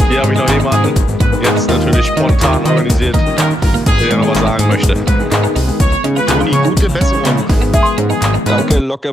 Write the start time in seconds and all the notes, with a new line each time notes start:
Already playing: D#3 G#3 B3 G#4
0.00 G#4, shaker
0.12 muted clean electric guitar stroke, shaker
0.24 G#2 C#4, closed hi-hat
0.36 D#4 G#4, shaker
0.48 G#1, clap, closed hi-hat, shaker
0.60 D#4, shaker
0.72 G#2 G#4, muted clean electric guitar stroke, closed hi-hat, shaker
0.84 D#3 G#3 B3 C#4 A#4, shaker
0.96 G#1, kick, closed hi-hat, shaker
1.08 G#1, shaker
1.20 G#2 B3 B4, kick, closed hi-hat, shaker
1.32 D#3 G#3 B3 B4, shaker
1.44 G#2 D#3 G#3 B3 G#4, muted clean electric guitar stroke, clap, closed hi-hat, shaker
1.57 D#4, shaker
1.68 D#2 D#3 G3 A#3 D#4 F4, open hi-hat, shaker
1.81 shaker
1.93 D#5, kick, closed hi-hat, shaker
2.05 muted clean electric guitar stroke, shaker
2.17 D#3 D#4, closed hi-hat
2.29 C#4 C#5, kick, shaker
2.41 D#2 D#3 G3 A#3 F4, clap, closed hi-hat, shaker
2.53 D#4, shaker
2.65 D#3 D#5, muted clean electric guitar stroke, closed hi-hat, shaker
2.77 C#4, shaker
2.90 D#2, kick, closed hi-hat, shaker
3.02 D#2, shaker
3.14 D#3 A#3 D#5, kick, closed hi-hat, shaker
3.26 D#3 G3 A#3 C#4, shaker
3.38 D#3 C#4 A#4, clap, closed hi-hat, shaker
3.50 shaker
3.62 G1 D#3 G3 A#3 F4 A#4, muted clean electric guitar stroke, kick, open hi-hat, shaker
3.74 A#3, shaker
3.86 G#1 D#3 G#3 B3 G#4, kick, closed hi-hat, shaker
3.98 muted clean electric guitar stroke, shaker
4.11 G#2 C#4, closed hi-hat
4.23 D#4 G#4, shaker
4.35 G#1, clap, closed hi-hat, shaker
4.47 D#4, shaker
4.59 G#2 G#4, muted clean electric guitar stroke, closed hi-hat, shaker
4.71 D#3 G#3 B3 C#4 G#4, shaker
4.83 G#1, kick, closed hi-hat, shaker
4.95 G#1, shaker
5.07 G#2 B3 B4, kick, closed hi-hat, shaker
5.19 D#3 G#3 B3 G#4, shaker
5.31 G#2 D#3 G#3 B3 G#4, muted clean electric guitar stroke, clap, closed hi-hat, shaker
5.44 D#4, shaker
5.56 C2 D#4, open hi-hat, shaker
5.68 D#3 G#3 B3 G#4, shaker
5.80 C#2 C#3 F3 F4 C#5, kick, closed hi-hat, shaker
5.92 muted clean electric guitar stroke, shaker
6.04 C#3 D#4, closed hi-hat
6.16 F4 B4, shaker
6.28 C#2 F3 G#3 C#4 G#4, clap, closed hi-hat, shaker
6.40 F4, shaker
6.52 C#3 C#5, muted clean electric guitar stroke, closed hi-hat, shaker
6.65 D#4, shaker
6.77 C#2, kick, closed hi-hat, shaker
6.89 C#2, shaker
7.01 C#3 C#4 C#5, kick, closed hi-hat, shaker
7.13 F3 G#3 C#4 G#4, shaker
7.25 C#3 B3, clap, closed hi-hat, shaker
7.38 shaker
7.49 G#1 D#3 G#3 B3 G#4, muted clean electric guitar stroke, kick, open hi-hat, shaker
7.62 B3, shaker
7.74 G#4, kick, closed hi-hat, shaker
7.86 muted clean electric guitar stroke, shaker
7.98 G#2 C#4, closed hi-hat
8.10 D#4 G#4, shaker
8.22 G#1, clap, closed hi-hat, shaker
8.34 D#4, shaker
8.46 G#2 B4, muted clean electric guitar stroke, closed hi-hat, shaker
8.58 D#3 G#3 B3 C#4, shaker
8.70 G#1, kick, closed hi-hat, shaker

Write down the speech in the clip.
hier habe ich noch jemanden jetzt natürlich spontan organisiert, der dir noch was sagen möchte. Toni, gute Besserung. Danke, Locke,